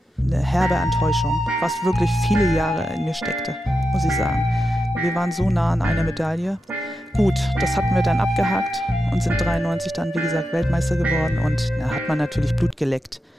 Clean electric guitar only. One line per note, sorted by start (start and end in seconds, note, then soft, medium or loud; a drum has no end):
0.60 0.81 A#3 medium
0.60 0.82 D#4 medium
0.60 0.82 G4 medium
1.29 muted clean electric guitar stroke medium
1.47 1.68 A#3 medium
1.47 1.69 D#4 medium
1.47 1.69 G4 medium
2.34 2.55 A#3 medium
2.34 2.56 D4 medium
2.34 2.56 G#4 medium
3.02 muted clean electric guitar stroke soft
3.21 3.42 A#3 medium
3.21 3.43 D4 medium
3.21 3.43 G#4 medium
4.08 4.29 A#3 medium
4.08 4.30 D#4 medium
4.08 4.30 G4 medium
4.76 muted clean electric guitar stroke medium
4.95 5.16 A#3 medium
4.95 5.17 D#4 medium
4.95 5.17 G4 medium
5.83 6.04 A#3 medium
5.83 6.04 D4 medium
5.83 6.05 G#4 medium
6.51 muted clean electric guitar stroke soft
6.69 6.90 A#3 medium
6.69 6.91 D4 medium
6.69 6.91 G#4 medium
7.55 7.77 A#3 medium
7.55 7.78 D#4 medium
7.55 7.78 G4 medium
8.23 muted clean electric guitar stroke soft
8.42 8.64 A#3 medium
8.42 8.64 D#4 medium
8.42 8.64 G4 medium
9.29 9.51 A#3 medium
9.29 9.51 D4 medium
9.29 9.51 G#4 medium
9.97 muted clean electric guitar stroke soft
10.16 10.38 A#3 medium
10.16 10.38 D4 medium
10.16 10.38 G#4 medium
11.03 11.25 A#3 medium
11.03 11.25 D#4 medium
11.03 11.26 G4 medium
11.71 muted clean electric guitar stroke soft
11.90 12.12 A#3 medium
11.90 12.12 D#4 medium
11.90 12.13 G4 medium